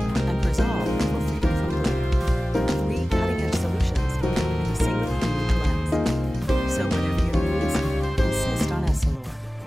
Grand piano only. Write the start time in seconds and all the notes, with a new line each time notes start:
Already playing: G#2 G#3 C4 D#4 A#4 G5
0.58 A#2 G#3 C4 D#4 F4 A#4
0.86 G#3 C4 D#4 F4 C5
1.43 D#3 G3 C4 D#4 F4 A#4
2.54 G3 C4 D#4 F4 A#4
3.11 A3 D#4 F4 F#4 C5
4.23 F3 F#3 D#4 F#4 C5
4.80 A#2 A#3 D#4 F4 G#4 A#4
4.86 C5
5.92 A#3 D#4 F4 G#4 D#5
6.49 C3 A#3 C4 D#4 G4 C5
7.33 D#3 G3 C#4 D#4 F4 C5
7.61 G3 C#4 D#4 F4 G4
8.18 G#2 G#3 C4 D#4 G4 C5